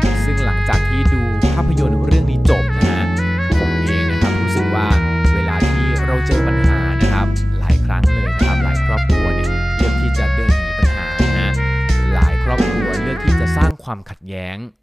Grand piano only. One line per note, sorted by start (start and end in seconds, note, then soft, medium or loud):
1.75 2.75 D#3 medium
1.75 1.84 G#3 medium
1.75 2.76 C#4 medium
1.75 2.76 G#4 medium
1.83 2.79 A3 medium
2.80 3.32 D#3 medium
2.80 3.32 A3 soft
2.80 3.32 C#4 medium
2.80 2.89 G4 medium
2.88 3.36 G#5 medium
3.50 4.49 E3 medium
3.50 4.50 G#3 medium
3.50 4.50 D#4 medium
3.50 3.59 F4 medium
3.59 4.54 F#4 medium
4.55 4.82 E3 medium
4.55 4.82 G#3 medium
4.55 4.82 D#4 medium
4.55 4.83 F#4 medium
6.29 6.37 D#3 medium
6.29 6.81 C4 medium
6.29 6.82 C#4 medium
6.29 6.82 A#4 medium
6.36 6.84 E3 medium
9.09 9.52 F3 medium
9.09 9.53 C4 medium
9.09 9.53 D#4 medium
9.09 9.53 G#4 medium
12.57 13.09 F#3 medium
12.57 13.09 B3 medium
12.57 13.09 D4 medium
12.57 13.10 A4 medium
13.61 13.71 E3 medium
13.61 13.71 B3 medium
13.61 13.71 D4 medium
13.61 13.71 G#4 medium